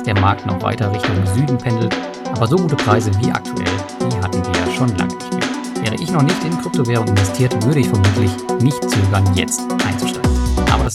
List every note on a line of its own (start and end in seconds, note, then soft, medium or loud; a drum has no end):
0.00 10.88 B3 medium
0.00 10.88 F#4 medium
0.00 10.24 F#5 medium
0.00 10.88 B5 medium
0.06 0.17 F#3 medium
0.06 0.13 B3 medium
0.06 0.17 B3 medium
0.06 0.17 F#4 medium
0.06 closed hi-hat medium
0.17 0.24 B3 medium
0.17 snare loud
0.17 closed hi-hat medium
0.28 0.32 D4 medium
0.28 closed hi-hat medium
0.39 open hi-hat loud
0.50 0.68 F#3 medium
0.50 0.68 B3 medium
0.50 0.56 C4 loud
0.50 0.68 F#4 medium
0.50 closed hi-hat medium
0.60 0.67 A3 medium
0.60 closed hi-hat medium
0.72 closed hi-hat medium
0.82 1.01 F#3 medium
0.82 0.93 B3 medium
0.82 1.01 B3 medium
0.82 1.01 F#4 medium
0.82 open hi-hat loud
0.94 1.03 B3 loud
0.94 closed hi-hat medium
1.04 1.11 A3 medium
1.04 snare loud
1.04 closed hi-hat medium
1.16 1.27 F#3 medium
1.16 1.20 B3 medium
1.16 1.27 B3 medium
1.16 1.27 F#4 loud
1.16 closed hi-hat medium
1.26 1.33 B3 medium
1.26 open hi-hat loud
1.38 closed hi-hat medium
1.48 1.60 F#3 medium
1.48 1.60 B3 medium
1.48 1.55 B3 medium
1.48 1.60 F#4 medium
1.48 closed hi-hat medium
1.60 closed hi-hat medium
1.70 1.77 B3 loud
1.70 open hi-hat loud
1.81 1.92 F#3 medium
1.81 1.92 B3 medium
1.81 1.88 B3 medium
1.81 1.92 F#4 medium
1.81 closed hi-hat medium
1.92 1.99 B3 medium
1.92 snare loud
1.92 closed hi-hat medium
2.03 2.07 D4 medium
2.03 closed hi-hat soft
2.14 open hi-hat loud
2.25 2.43 F#3 medium
2.25 2.43 B3 medium
2.25 2.32 C4 loud
2.25 2.43 F#4 medium
2.25 closed hi-hat soft
2.36 2.43 A3 medium
2.36 closed hi-hat medium
2.47 closed hi-hat soft
2.58 2.76 F#3 medium
2.58 2.76 B3 medium
2.58 2.76 F#4 medium
2.58 2.65 G4 medium
2.58 open hi-hat loud
2.69 2.78 D4 loud
2.69 closed hi-hat medium
2.79 2.86 B3 medium
2.79 snare loud
2.79 closed hi-hat medium
2.91 3.02 F#3 medium
2.91 2.97 B3 loud
2.91 3.02 B3 medium
2.91 3.02 F#4 loud
2.91 closed hi-hat soft
3.01 3.06 C4 medium
3.01 open hi-hat loud
3.13 closed hi-hat soft
3.23 3.35 F#3 medium
3.23 3.30 B3 medium
3.23 3.35 B3 medium
3.23 3.35 F#4 medium
3.23 closed hi-hat medium
3.35 closed hi-hat soft
3.45 3.52 B3 medium
3.45 open hi-hat loud
3.57 3.68 F#3 medium
3.57 3.68 B3 medium
3.57 3.63 B3 medium
3.57 3.68 F#4 medium
3.57 closed hi-hat soft
3.67 3.74 B3 medium
3.67 snare loud
3.67 closed hi-hat medium
3.78 3.82 D4 medium
3.78 closed hi-hat soft
3.89 open hi-hat loud
4.00 4.18 F#3 medium
4.00 4.18 B3 medium
4.00 4.07 C4 loud
4.00 4.18 F#4 medium
4.00 closed hi-hat soft
4.11 4.18 A3 medium
4.11 closed hi-hat medium
4.22 closed hi-hat soft
4.33 4.51 F#3 medium
4.33 4.51 B3 medium
4.33 4.43 B3 medium
4.33 4.51 F#4 medium
4.33 open hi-hat loud
4.44 4.54 B3 loud
4.44 closed hi-hat soft
4.55 4.62 A3 medium
4.55 snare loud
4.55 closed hi-hat medium
4.66 4.77 F#3 medium
4.66 4.70 B3 medium
4.66 4.77 B3 medium
4.66 4.77 F#4 loud
4.66 closed hi-hat soft
4.77 4.84 B3 medium
4.77 open hi-hat loud
4.88 closed hi-hat soft
4.98 5.10 F#3 medium
4.98 5.05 B3 medium
4.98 5.10 B3 medium
4.98 5.10 F#4 medium
4.98 closed hi-hat medium
5.10 closed hi-hat soft
5.20 5.27 B3 loud
5.20 open hi-hat loud
5.32 5.43 F#3 medium
5.32 5.38 B3 medium
5.32 5.43 B3 medium
5.32 5.43 F#4 medium
5.32 closed hi-hat soft
5.42 5.49 B3 medium
5.42 snare loud
5.42 closed hi-hat medium
5.54 5.58 D4 medium
5.54 closed hi-hat soft
5.64 open hi-hat loud
5.75 5.94 F#3 medium
5.75 5.94 B3 medium
5.75 5.82 C4 loud
5.75 5.94 F#4 medium
5.75 closed hi-hat soft
5.86 5.93 A3 medium
5.86 closed hi-hat medium
5.97 closed hi-hat soft
6.08 6.26 F#3 medium
6.08 6.18 B3 medium
6.08 6.26 B3 medium
6.08 6.26 F#4 medium
6.08 open hi-hat loud
6.19 6.29 B3 loud
6.19 closed hi-hat soft
6.30 6.37 A3 medium
6.30 snare loud
6.30 closed hi-hat medium
6.41 6.52 F#3 medium
6.41 6.52 B3 medium
6.41 6.45 B3 medium
6.41 6.52 F#4 loud
6.41 closed hi-hat soft
6.52 6.59 B3 medium
6.52 open hi-hat loud
6.63 closed hi-hat soft
6.74 6.85 F#3 medium
6.74 6.85 B3 medium
6.74 6.81 B3 medium
6.74 6.85 F#4 medium
6.74 closed hi-hat medium
6.85 closed hi-hat soft
6.96 7.02 B3 loud
6.96 open hi-hat loud
7.07 7.18 F#3 medium
7.07 7.18 B3 medium
7.07 7.13 B3 medium
7.07 7.18 F#4 medium
7.07 closed hi-hat soft
7.17 7.24 B3 medium
7.17 snare loud
7.17 closed hi-hat medium
7.29 7.33 D4 medium
7.29 closed hi-hat medium
7.39 open hi-hat loud
7.51 7.69 F#3 medium
7.51 7.69 B3 medium
7.51 7.57 C4 loud
7.51 7.69 F#4 medium
7.51 closed hi-hat medium
7.61 7.68 A3 medium
7.61 closed hi-hat medium
7.73 closed hi-hat soft
7.83 8.01 F#3 medium
7.83 8.01 B3 medium
7.83 7.94 B3 medium
7.83 8.01 F#4 medium
7.83 open hi-hat loud
7.95 8.04 B3 loud
7.95 closed hi-hat medium
8.05 8.12 A3 medium
8.05 snare loud
8.05 closed hi-hat medium
8.17 8.27 F#3 medium
8.17 8.27 B3 medium
8.17 8.20 B3 medium
8.17 8.27 F#4 loud
8.17 closed hi-hat soft
8.27 8.34 B3 medium
8.27 open hi-hat medium
8.38 closed hi-hat soft
8.49 8.61 F#3 medium
8.49 8.61 B3 medium
8.49 8.56 B3 medium
8.49 8.61 F#4 medium
8.49 closed hi-hat medium
8.60 closed hi-hat medium
8.71 8.78 B3 loud
8.71 open hi-hat loud
8.82 8.93 F#3 medium
8.82 8.93 B3 medium
8.82 8.89 B3 medium
8.82 8.93 F#4 medium
8.82 closed hi-hat medium
8.93 9.00 B3 medium
8.93 snare loud
8.93 closed hi-hat medium
9.04 9.08 D4 medium
9.04 closed hi-hat soft
9.15 open hi-hat loud
9.26 9.44 F#3 medium
9.26 9.44 B3 medium
9.26 9.32 C4 loud
9.26 9.44 F#4 medium
9.26 closed hi-hat medium
9.36 9.43 A3 medium
9.36 closed hi-hat medium
9.48 closed hi-hat medium
9.58 9.69 B3 medium
9.58 open hi-hat loud
9.70 9.81 F#3 medium
9.70 9.79 B3 loud
9.70 9.81 B3 medium
9.70 9.81 F#4 loud
9.70 closed hi-hat medium
9.80 9.87 A3 medium
9.80 snare loud
9.80 closed hi-hat medium
9.92 9.95 B3 medium
9.92 closed hi-hat medium
10.02 10.20 F#3 medium
10.02 10.09 B3 medium
10.02 10.20 B3 medium
10.02 10.20 F#4 medium
10.02 open hi-hat loud
10.14 closed hi-hat medium
10.24 10.88 B2 medium
10.24 10.36 F#3 medium
10.24 10.88 F#3 medium
10.24 10.36 B3 medium
10.24 10.31 B3 medium
10.24 10.36 F#4 medium
10.24 kick loud
10.24 closed hi-hat loud
10.24 crash loud
10.35 10.45 B3 medium
10.35 closed hi-hat medium
10.46 10.57 B1 loud
10.46 open hi-hat loud
10.57 10.68 B1 medium
10.57 10.68 F#3 medium
10.57 10.68 B3 medium
10.57 10.64 D4 medium
10.57 10.68 F#4 medium
10.57 10.88 F#5 medium
10.57 closed hi-hat medium
10.68 10.72 G4 loud
10.68 kick loud
10.68 snare loud
10.68 closed hi-hat medium
10.79 10.88 B1 medium
10.79 10.86 A3 medium
10.79 closed hi-hat medium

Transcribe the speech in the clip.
der Markt noch weiter Richtung Süden pendelt, aber so gute Preise wie aktuell, die hatten wir schon lange nicht mehr. Wäre ich noch nicht in Kryptowährung investiert, würde ich vermutlich nicht zögern, jetzt einzusteigen. Aber das